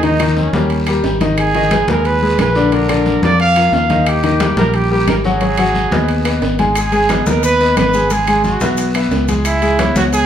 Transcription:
Already playing: fingered electric bass D#2
0.03 grand piano D#3 D#4 D#5, trumpet D#4, high conga, high timbale, long guiro
0.20 grand piano D#3 D#4 D#5, high conga, high timbale, claves
0.37 trumpet C#4, high conga, low timbale, short guiro
0.53 fingered electric bass D#2, grand piano G3 G4 A#4, high conga, short guiro
0.70 high conga, high timbale, long guiro
0.87 grand piano G3 G4 A#4, high conga, high timbale, claves
1.04 fingered electric bass G#1, high conga, low timbale, short guiro
1.21 grand piano D#3 D#4 D#5, high conga, high timbale, short guiro
1.37 trumpet G#4, high conga, high timbale, long guiro, claves
1.54 grand piano D#3 D#4 D#5, high conga, high timbale
1.71 grand piano G#3 G#4 B4, high conga, high timbale, low timbale, short guiro, claves
1.88 fingered electric bass D#2, grand piano G#3 G#4 B4, trumpet A#4, high conga, short guiro
2.05 trumpet B4, high conga, high timbale, long guiro
2.22 grand piano G#3 G#4 B4, high conga
2.38 fingered electric bass A#1, trumpet B4, high conga, high timbale, low timbale, short guiro, claves
2.55 grand piano D3 D4 D5, high conga, short guiro
2.72 grand piano D3 D4 D5, trumpet A#4, high conga, high timbale, long guiro
2.89 grand piano D3 D4 D5, high conga, high timbale, claves
3.05 high conga, low timbale, short guiro
3.22 fingered electric bass F2, grand piano F3 F4 A#4, trumpet D5, high conga, short guiro
3.39 trumpet F5, high conga, high timbale, long guiro
3.56 grand piano F3 F4 A#4, high conga, high timbale, claves
3.72 fingered electric bass D#2, trumpet F5, high conga, low timbale, short guiro
3.89 grand piano D#3 D#4 D#5, high conga, high timbale, short guiro
4.06 trumpet G4, high conga, high timbale, long guiro, claves
4.24 grand piano D#3 D#4 D#5, high timbale
4.40 grand piano G3 G4 A#4, high conga, high timbale, low timbale, short guiro, claves
4.56 fingered electric bass A#1, grand piano G3 G4 A#4, trumpet A#4, high conga, short guiro
4.74 trumpet G4, high conga, high timbale, long guiro
4.91 grand piano G3 G4 A#4, trumpet G4, high conga
5.07 fingered electric bass G#1, trumpet A#4, high conga, high timbale, low timbale, short guiro, claves
5.24 grand piano F#3 F#4 F#5, trumpet G#4, high conga, short guiro
5.41 grand piano F#3 F#4 F#5, high conga, high timbale, long guiro
5.58 grand piano F#3 F#4 F#5, high conga, high timbale, claves
5.75 high conga, low timbale, short guiro
5.91 fingered electric bass D#2, grand piano B3 B4 D#5, high conga, short guiro
6.08 high conga, high timbale, long guiro
6.25 grand piano B3 B4 D#5, high conga, high timbale, claves
6.42 fingered electric bass G#1, high conga, low timbale, short guiro
6.59 grand piano G#3 G#4 G#5, high conga, high timbale, short guiro
6.75 trumpet G#4, high conga, high timbale, long guiro, claves, maracas
6.92 grand piano G#3 G#4 G#5, high conga, high timbale, maracas
7.09 grand piano B3 B4 D#5, high conga, high timbale, low timbale, short guiro, claves, maracas
7.26 fingered electric bass D#2, grand piano B3 B4 D#5, trumpet A#4, high conga, short guiro, maracas
7.43 trumpet B4, high conga, high timbale, long guiro, maracas
7.60 grand piano B3 B4 D#5, high conga, maracas
7.77 fingered electric bass G#1, trumpet B4, high conga, high timbale, low timbale, short guiro, claves, maracas
7.93 grand piano G#3 G#4 G#5, high conga, short guiro, maracas
8.10 grand piano G#3 G#4 G#5, trumpet G#4, high conga, high timbale, long guiro, maracas
8.27 grand piano G#3 G#4 G#5, high conga, high timbale, claves, maracas
8.44 trumpet F#4, high conga, low timbale, short guiro, maracas
8.60 fingered electric bass B1, grand piano B3 B4 E5, high conga, short guiro, maracas
8.77 high conga, high timbale, long guiro, maracas
8.94 grand piano B3 B4 E5, high conga, high timbale, claves, maracas
9.11 fingered electric bass C#2, high conga, low timbale, short guiro, maracas
9.28 grand piano G#3 G#4 G#5, high conga, high timbale, short guiro, maracas
9.45 trumpet E4, high conga, high timbale, long guiro, claves, maracas
9.62 grand piano G#3 G#4 G#5, high conga, high timbale, maracas
9.79 grand piano B3 B4 C#5, high conga, high timbale, low timbale, short guiro, claves, maracas
9.95 fingered electric bass C#2, grand piano B3 B4 C#5, trumpet F#4, high conga, short guiro, maracas
10.13 trumpet G#4, high conga, high timbale, long guiro, maracas

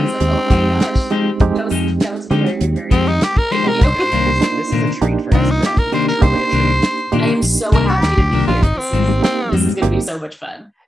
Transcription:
Already playing: reed electric piano G#3 C4 D#4 G4, tenor saxophone C4
0.06 closed hi-hat
0.20 fingered electric bass D#2, reed electric piano G#3 C4 D#4 G4, closed hi-hat
0.50 fingered electric bass F2, clean electric guitar F3 G#3 D#4 G4, reed electric piano G#3 C4 D#4 G4, kick, closed hi-hat
0.80 snare, closed hi-hat
0.95 kick, closed hi-hat
1.10 clean electric guitar F3 G#3 D#4 G4, reed electric piano G#3 C4 D#4 G4, closed hi-hat
1.40 fingered electric bass F2, reed electric piano G#3 C4 D#4 G4, kick, closed hi-hat
1.56 muted fingered electric bass stroke, closed hi-hat
1.70 fingered electric bass F2, clean electric guitar F3 G#3 D#4 G4, closed hi-hat
1.87 snare
2.00 snare, closed hi-hat
2.16 closed hi-hat
2.30 fingered electric bass D3, clean electric guitar F3 G#3 D#4 G4, reed electric piano G#3 C4 D#4 G4, closed hi-hat
2.46 snare, closed hi-hat
2.61 fingered electric bass D#2, closed hi-hat
2.76 closed hi-hat
2.90 fingered electric bass F2, clean electric guitar F3 G#3 D#4 G4, tenor saxophone C4, kick, closed hi-hat
3.06 tenor saxophone D#4, closed hi-hat
3.21 tenor saxophone G4, snare, closed hi-hat
3.37 tenor saxophone A#4, kick
3.51 clean electric guitar F3 G#3 D#4 G4, tenor saxophone C5, closed hi-hat
3.66 reed electric piano G#3 C4 D#4 G4, tenor saxophone A#4
3.81 fingered electric bass C2, tenor saxophone C5, kick, closed hi-hat
3.97 muted fingered electric bass stroke
4.11 fingered electric bass C2, clean electric guitar C3 D#3 A#3 D4, closed hi-hat
4.27 reed electric piano A#3 D4 D#4 G4
4.41 reed electric piano A#3 D4 D#4 F4, snare, closed hi-hat
4.71 fingered electric bass A#2, clean electric guitar C3 D#3 A#3 D4, closed hi-hat
4.87 closed hi-hat
5.01 fingered electric bass A#1, reed electric piano A#3 D4 D#4 G4, closed hi-hat
5.31 fingered electric bass C2, clean electric guitar C3 D#3 A#3 D4, reed electric piano A#3 D4 D#4 F4, tenor saxophone C4, kick, closed hi-hat
5.50 tenor saxophone D#4
5.62 tenor saxophone G4, snare, closed hi-hat
5.77 tenor saxophone A#4, kick, closed hi-hat
5.92 clean electric guitar C3 D#3 A#3 D4, reed electric piano A#3 D4 D#4 G4, tenor saxophone C5, closed hi-hat
6.08 tenor saxophone A#4
6.21 fingered electric bass C2, reed electric piano A#3 D4 D#4 G4, tenor saxophone C5, kick, closed hi-hat
6.37 closed hi-hat
6.52 fingered electric bass C2, clean electric guitar C3 D#3 A#3 D4, closed hi-hat
6.82 snare, closed hi-hat
6.98 closed hi-hat
7.12 fingered electric bass A#2, clean electric guitar C3 D#3 A#3 D4, reed electric piano A#3 D4 D#4 G4, closed hi-hat
7.28 closed hi-hat
7.42 fingered electric bass A#1, closed hi-hat
7.58 closed hi-hat
7.72 fingered electric bass C2, clean electric guitar C3 D#3 A#3 D4, tenor saxophone A#4, kick, closed hi-hat
7.88 tenor saxophone G4, closed hi-hat
8.02 fingered electric bass D#2, snare, closed hi-hat
8.18 fingered electric bass D2, kick
8.32 fingered electric bass C2, clean electric guitar C3 D#3 A#3 D4, open hi-hat
8.47 fingered electric bass A#1, reed electric piano A#3 D4 D#4 G4, tenor saxophone F4
8.63 fingered electric bass G#1, tenor saxophone D#4, kick, closed hi-hat
8.77 tenor saxophone C4
8.92 fingered electric bass G#1, clean electric guitar G#2 G3 C4 D#4, closed hi-hat
9.08 reed electric piano A#3 C4 D#4 G4
9.22 reed electric piano A#3 C4 D#4 G4, tenor saxophone C4, snare, closed hi-hat
9.52 fingered electric bass F2, clean electric guitar G#2 G3 C4 D#4, closed hi-hat
9.69 closed hi-hat
9.82 fingered electric bass G1, reed electric piano A#3 C4 D#4 G4, closed hi-hat

